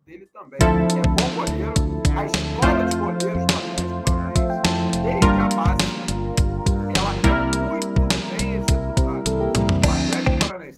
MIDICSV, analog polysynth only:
0, 0, Header, 1, 2, 480
1, 0, Start_track
1, 0, Tempo, 576923
1, 506, Time_signature, 4, 2, 24, 8
1, 8751, End_track
2, 0, Start_track
2, 0, Title_t, "Analog polysynth"
2, 0, Program_c, 0, 90
2, 505, Note_on_c, 0, 53, 70
2, 505, Note_on_c, 0, 64, 66
2, 505, Note_on_c, 0, 69, 74
2, 2152, Note_off_c, 0, 53, 0
2, 2152, Note_off_c, 0, 64, 0
2, 2152, Note_off_c, 0, 69, 0
2, 2185, Note_on_c, 0, 72, 78
2, 2186, Note_on_c, 0, 65, 73
2, 2187, Note_on_c, 0, 57, 71
2, 4312, Note_off_c, 0, 65, 0
2, 4312, Note_off_c, 0, 72, 0
2, 4313, Note_off_c, 0, 57, 0
2, 4343, Note_on_c, 0, 70, 74
2, 4344, Note_on_c, 0, 55, 64
2, 4344, Note_on_c, 0, 65, 69
2, 5991, Note_off_c, 0, 65, 0
2, 5991, Note_off_c, 0, 70, 0
2, 5992, Note_off_c, 0, 55, 0
2, 6023, Note_on_c, 0, 64, 72
2, 6023, Note_on_c, 0, 70, 83
2, 6024, Note_on_c, 0, 55, 70
2, 8151, Note_off_c, 0, 55, 0
2, 8151, Note_off_c, 0, 64, 0
2, 8151, Note_off_c, 0, 70, 0
2, 8751, End_track
0, 0, End_of_file